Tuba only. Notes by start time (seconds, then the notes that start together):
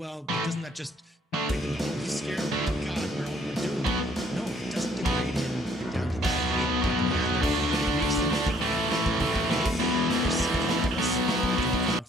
1.50 D2
1.63 D2
1.78 D2
1.93 D2
2.07 D2
2.21 D2
2.37 D2
2.52 D2
2.67 D2
2.96 F#2
3.11 D2
3.26 D2
3.41 D2
3.57 D2
3.71 C#2
3.86 B1
4.00 B1
4.15 B1
4.30 B1
4.44 B1
4.60 B1
4.75 B1
4.89 B1
5.06 B1
5.33 E2
5.49 B1
5.63 B1
5.79 B1
5.94 B1
6.09 B1
6.25 B1
6.38 B1
6.53 B1
6.68 B1
6.84 B1
6.97 B1
7.11 B1
7.43 D2
7.57 D2
7.70 D2
8.02 D2
8.18 D2
8.31 D2
8.46 A1
8.61 A1
8.75 A1
8.89 A1
9.06 A1
9.20 A1
9.35 A1
9.49 D#2
9.66 E1
9.78 E1
9.94 E1
10.09 E1
10.25 E1
10.39 E1
10.54 E1
10.69 A1
10.84 B1
10.99 B1
11.14 B1
11.30 B1
11.43 B1
11.58 B1
11.73 B1
11.87 B1